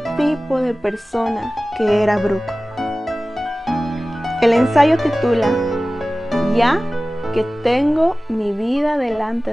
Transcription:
0.05 0.70 E3 medium
0.05 0.79 B3 soft
0.05 0.79 E4 soft
0.05 0.97 E5 medium
1.13 1.28 F#5 medium
1.26 1.42 G#5 medium
1.43 1.58 A5 medium
1.57 1.73 G#5 medium
1.72 1.88 F#5 medium
1.87 2.75 A2 medium
1.87 2.06 E5 medium
2.17 2.48 C#5 medium
2.48 2.75 E5 medium
2.77 3.42 A3 medium
2.77 3.42 C#4 medium
2.77 3.42 E4 medium
2.77 3.05 F#5 loud
3.07 3.34 E5 loud
3.37 3.67 F#5 medium
3.67 4.52 E2 medium
3.67 4.50 B3 soft
3.67 4.51 D4 medium
3.67 4.51 E4 medium
3.67 4.21 G#5 loud
4.24 4.42 F#5 loud
4.55 5.40 A2 medium
4.55 5.39 A3 medium
4.55 5.39 C#4 medium
4.55 5.39 E4 medium
4.55 4.94 E5 loud
4.99 5.13 D5 loud
5.13 5.39 C#5 loud
5.42 6.29 F#2 medium
5.42 6.28 A3 medium
5.42 6.28 C#4 medium
5.42 6.28 F#4 medium
5.42 5.72 B4 loud
5.71 6.01 A4 medium
6.01 6.31 C#5 medium
6.32 7.21 E2 medium
6.32 7.20 B3 medium
6.32 7.20 E4 medium
6.32 7.20 G#4 medium
6.32 6.88 D5 loud
6.92 7.23 B4 medium
7.23 7.89 A2 soft
7.23 7.98 E4 soft
7.23 8.79 A4 medium
9.10 9.20 A3 medium
9.10 9.20 E5 medium

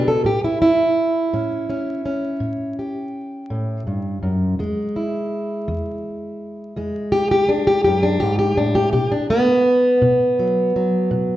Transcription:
0.00 0.25 B2 medium
0.00 0.22 B3 soft
0.08 0.26 A4 medium
0.24 0.90 A2 medium
0.24 0.44 G4 loud
0.44 0.61 E4 medium
0.62 2.79 E4 loud
1.33 1.99 A2 medium
1.33 1.68 C#4 soft
1.70 2.04 C#4 soft
2.06 4.55 C#4 soft
2.40 3.07 A2 medium
2.79 4.56 G4 soft
3.50 3.86 A2 medium
3.87 4.22 G2 medium
4.23 4.59 F#2 medium
4.59 5.25 E2 medium
4.59 6.76 G#3 soft
4.96 7.12 E4 soft
5.68 6.33 E2 medium
6.76 7.42 E2 medium
6.76 8.94 G#3 soft
7.12 7.30 G4 loud
7.31 7.49 G4 loud
7.49 7.67 D4 medium
7.67 7.83 G4 loud
7.84 8.21 F#2 medium
7.84 8.03 G4 medium
8.03 8.21 D4 loud
8.20 8.57 G#2 medium
8.20 8.38 G4 loud
8.39 8.57 G4 loud
8.57 8.94 A2 medium
8.57 8.76 D4 medium
8.75 8.92 G4 loud
8.93 9.59 B2 medium
8.93 9.12 G4 medium
9.12 9.30 D4 medium
9.30 11.36 B3 loud
10.02 10.67 B2 medium
10.39 10.75 F#3 medium
10.76 11.36 F#3 medium
11.11 11.36 B2 medium

